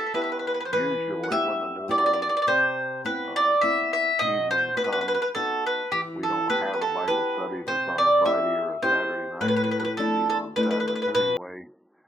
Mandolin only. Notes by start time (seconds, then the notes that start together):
Already playing: A4
0.06 E5
0.14 B4 E5
0.22 B4 E5
0.32 B4
0.39 B4
0.47 B4
0.54 B4
0.60 B4
0.65 C5
0.73 B4
1.23 F#5
1.32 E5
1.91 D5
1.98 D5
2.06 D5
2.13 D5
2.22 D5
2.29 D5
2.37 D5
2.42 D5
2.48 C5
3.06 B4
3.36 D5
3.61 E5
3.93 E5
4.19 D#5
4.51 C5
4.77 B4
4.84 B4
4.92 B4
5.01 B4
5.08 B4
5.14 B4
5.22 B4
5.35 A4
5.66 B4
5.92 G4
6.23 A4
6.50 B4
6.73 B4
6.82 A4
7.08 B4
7.68 C5
7.98 D5
8.26 E5
8.83 C5
9.41 B4
9.48 B4
9.56 B4
9.64 B4
9.71 B4
9.80 B4
9.85 B4
9.97 A4
10.30 A4
10.56 B4
10.63 B4
10.71 B4
10.80 B4
10.88 B4
10.96 B4
11.02 B4
11.15 B4